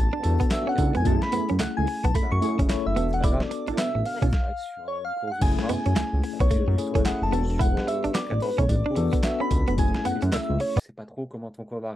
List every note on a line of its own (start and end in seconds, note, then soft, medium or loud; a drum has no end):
0.00 0.23 B3 medium
0.00 0.23 D4 medium
0.00 0.24 F#4 medium
0.00 0.24 A4 medium
0.00 0.54 A5 loud
0.13 0.20 D4 medium
0.23 0.38 E2 loud
0.23 0.44 B3 medium
0.23 0.44 D4 medium
0.23 0.44 F#4 medium
0.23 0.44 A4 medium
0.23 muted clean electric guitar stroke medium
0.23 closed hi-hat medium
0.23 tambourine medium
0.40 0.47 B3 medium
0.40 kick loud
0.40 closed hi-hat medium
0.51 0.89 B3 medium
0.51 0.89 D4 medium
0.51 0.90 F#4 medium
0.51 0.90 A4 medium
0.51 0.70 E5 loud
0.51 snare loud
0.51 clap medium
0.51 closed hi-hat medium
0.51 tambourine medium
0.67 0.74 C#4 medium
0.67 0.98 F#5 loud
0.78 0.91 C#2 loud
0.78 0.94 D4 medium
0.78 0.94 E4 medium
0.78 0.94 A4 medium
0.78 muted clean electric guitar stroke soft
0.78 kick medium
0.78 closed hi-hat medium
0.78 tambourine medium
0.95 1.04 F1 medium
0.95 1.01 B3 medium
0.95 1.06 G#5 loud
0.95 closed hi-hat medium
1.05 1.19 F#1 loud
1.05 1.80 A3 medium
1.05 1.21 A3 medium
1.05 1.80 C#4 medium
1.05 1.21 E4 medium
1.05 1.80 E4 medium
1.05 1.21 G#4 loud
1.05 1.80 G#4 medium
1.05 1.24 A5 loud
1.05 kick loud
1.05 closed hi-hat medium
1.05 tambourine medium
1.22 1.50 B5 loud
1.22 muted clean electric guitar stroke soft
1.22 snare medium
1.32 1.40 F#2 medium
1.32 1.48 A3 medium
1.32 1.43 B3 medium
1.32 1.49 E4 medium
1.32 1.49 G#4 medium
1.32 closed hi-hat medium
1.32 tambourine medium
1.49 1.58 F#2 loud
1.49 1.56 C#4 medium
1.49 closed hi-hat medium
1.59 1.67 C#2 medium
1.59 1.71 A3 medium
1.59 1.68 F#5 loud
1.59 snare loud
1.59 clap loud
1.59 closed hi-hat medium
1.59 tambourine loud
1.77 1.86 C#2 medium
1.77 1.87 A3 medium
1.77 1.87 E4 medium
1.77 1.87 G#4 medium
1.77 2.06 G#5 loud
1.87 muted clean electric guitar stroke soft
1.87 open hi-hat medium
2.04 2.12 B1 medium
2.04 2.11 B3 medium
2.04 2.16 A5 loud
2.04 kick loud
2.04 closed hi-hat medium
2.15 2.22 F#2 soft
2.15 2.26 A3 medium
2.15 2.33 B5 loud
2.15 kick medium
2.15 closed hi-hat medium
2.15 tambourine medium
2.32 2.40 F#2 loud
2.32 2.59 C#6 loud
2.32 muted clean electric guitar stroke medium
2.41 2.57 A3 medium
2.41 2.62 A3 medium
2.41 2.62 C#4 medium
2.41 2.58 E4 medium
2.41 2.62 E4 medium
2.41 2.58 G#4 medium
2.41 2.62 G#4 medium
2.41 closed hi-hat medium
2.41 tambourine medium
2.59 2.67 F#1 loud
2.59 2.66 C#4 medium
2.59 kick loud
2.59 closed hi-hat medium
2.69 2.76 F#1 medium
2.69 2.96 A3 medium
2.69 2.96 C#4 medium
2.69 2.97 E4 medium
2.69 2.96 A4 medium
2.69 2.88 C#5 loud
2.69 snare loud
2.69 clap medium
2.69 closed hi-hat medium
2.69 tambourine medium
2.86 2.94 F#1 loud
2.86 3.13 E5 loud
2.96 3.39 E1 loud
2.96 3.85 B3 medium
2.96 3.07 B3 medium
2.96 3.85 D4 medium
2.96 3.85 F#4 medium
2.96 3.85 A4 medium
2.96 closed hi-hat medium
2.96 tambourine medium
3.13 3.23 F#5 loud
3.13 closed hi-hat medium
3.24 3.34 E4 medium
3.24 3.80 D5 loud
3.24 kick loud
3.24 closed hi-hat medium
3.24 tambourine medium
3.40 snare medium
3.51 muted clean electric guitar stroke soft
3.51 closed hi-hat medium
3.51 tambourine medium
3.67 3.72 A1 soft
3.67 3.77 D4 medium
3.67 3.74 D4 medium
3.67 3.78 E4 medium
3.67 3.78 A4 medium
3.67 closed hi-hat medium
3.78 3.89 B3 medium
3.78 4.08 E5 loud
3.78 snare loud
3.78 clap medium
3.78 closed hi-hat medium
3.78 tambourine loud
3.95 4.03 A1 medium
3.95 muted clean electric guitar stroke soft
4.05 4.87 F5 medium
4.05 open hi-hat medium
4.21 4.30 B1 medium
4.21 4.29 C#4 medium
4.21 4.32 D4 medium
4.21 4.32 E4 medium
4.21 4.32 A4 medium
4.21 kick loud
4.21 closed hi-hat medium
4.33 kick loud
4.33 snare medium
4.88 5.06 C#5 loud
5.05 5.28 F5 loud
5.28 5.33 F5 medium
5.32 5.44 F#5 medium
5.41 5.55 F#1 loud
5.41 6.16 A3 medium
5.41 6.16 C#4 medium
5.41 6.16 E4 medium
5.41 6.16 G#4 medium
5.41 6.42 G#5 loud
5.41 kick loud
5.41 closed hi-hat medium
5.41 crash loud
5.41 tambourine medium
5.59 muted clean electric guitar stroke soft
5.59 snare medium
5.69 5.76 F#2 medium
5.69 5.80 B3 medium
5.69 closed hi-hat medium
5.69 tambourine medium
5.86 5.94 F#2 medium
5.86 5.92 C#4 medium
5.86 closed hi-hat medium
5.96 6.04 C#2 medium
5.96 6.07 A3 medium
5.96 snare loud
5.96 clap medium
5.96 closed hi-hat medium
5.96 tambourine loud
6.13 6.21 C#2 medium
6.24 muted clean electric guitar stroke soft
6.24 open hi-hat medium
6.40 6.48 B1 medium
6.40 6.47 B3 medium
6.40 7.07 C#5 loud
6.40 kick loud
6.40 closed hi-hat medium
6.51 6.58 F#2 soft
6.51 6.61 A3 medium
6.51 kick medium
6.51 closed hi-hat medium
6.51 tambourine medium
6.68 6.76 F#2 loud
6.68 muted clean electric guitar stroke soft
6.78 6.98 A3 medium
6.78 6.98 C#4 medium
6.78 6.99 E4 medium
6.78 6.99 G#4 medium
6.78 closed hi-hat medium
6.78 tambourine medium
6.95 7.03 F#1 medium
6.95 7.02 C#4 medium
6.95 kick medium
6.95 closed hi-hat medium
7.05 7.12 F#1 soft
7.05 7.33 A3 medium
7.05 7.33 C#4 medium
7.05 7.33 E4 medium
7.05 7.33 G#4 medium
7.05 7.25 F#5 loud
7.05 snare loud
7.05 clap medium
7.05 closed hi-hat medium
7.05 tambourine medium
7.22 7.30 F#1 medium
7.22 7.50 A5 loud
7.32 7.75 E1 loud
7.32 8.21 B3 medium
7.32 7.43 B3 medium
7.32 8.21 D4 medium
7.32 8.21 F#4 medium
7.32 8.22 A4 medium
7.32 closed hi-hat medium
7.32 tambourine medium
7.50 7.63 A5 loud
7.50 closed hi-hat medium
7.59 7.70 E4 medium
7.59 7.90 F#5 loud
7.59 kick loud
7.59 closed hi-hat medium
7.59 tambourine medium
7.77 snare medium
7.87 8.16 E5 medium
7.87 muted clean electric guitar stroke soft
7.87 closed hi-hat medium
7.87 tambourine medium
8.04 8.09 A1 soft
8.04 8.11 D4 medium
8.04 closed hi-hat medium
8.14 8.25 B3 medium
8.14 8.44 D5 loud
8.14 snare loud
8.14 clap loud
8.14 closed hi-hat medium
8.14 tambourine medium
8.31 8.40 A1 medium
8.31 muted clean electric guitar stroke soft
8.42 8.61 B4 medium
8.42 open hi-hat medium
8.58 8.67 B1 medium
8.58 8.65 C#4 medium
8.58 8.69 C#5 medium
8.58 kick loud
8.58 closed hi-hat medium
8.69 8.82 A1 loud
8.69 9.26 D5 loud
8.69 kick medium
8.69 closed hi-hat medium
8.69 tambourine medium
8.86 8.92 D4 medium
8.96 9.10 E2 loud
8.96 9.17 B3 medium
8.96 9.17 D4 medium
8.96 9.17 F#4 medium
8.96 9.17 A4 medium
8.96 muted clean electric guitar stroke medium
8.96 closed hi-hat medium
8.96 tambourine medium
9.13 9.19 B3 medium
9.13 kick loud
9.13 closed hi-hat medium
9.23 9.62 B3 medium
9.23 9.62 D4 medium
9.23 9.62 F#4 medium
9.23 9.62 A4 medium
9.23 9.43 E5 loud
9.23 snare loud
9.23 clap medium
9.23 closed hi-hat medium
9.23 tambourine medium
9.40 9.47 C#4 medium
9.40 9.68 B5 loud
9.51 9.64 C#2 loud
9.51 muted clean electric guitar stroke soft
9.51 kick loud
9.51 closed hi-hat medium
9.51 tambourine medium
9.67 9.76 F1 medium
9.67 9.74 B3 medium
9.67 9.73 B5 loud
9.67 closed hi-hat medium
9.77 9.91 F#1 loud
9.77 10.52 A3 medium
9.77 10.52 C#4 medium
9.77 10.52 E4 medium
9.77 10.53 G#4 medium
9.77 10.08 G#5 loud
9.77 kick loud
9.77 closed hi-hat medium
9.77 tambourine medium
9.94 muted clean electric guitar stroke soft
9.94 snare medium
10.05 10.13 F#2 medium
10.05 10.16 B3 medium
10.05 10.36 F#5 loud
10.05 closed hi-hat medium
10.05 tambourine medium
10.22 10.31 F#2 medium
10.22 10.29 C#4 medium
10.22 closed hi-hat medium
10.32 10.40 C#2 medium
10.32 10.43 A3 medium
10.32 10.62 E5 loud
10.32 snare loud
10.32 clap medium
10.32 closed hi-hat medium
10.32 tambourine loud
10.50 10.58 C#2 loud
10.60 10.79 C#5 loud
10.60 muted clean electric guitar stroke soft
10.60 open hi-hat medium
10.76 10.80 B1 medium
10.76 kick loud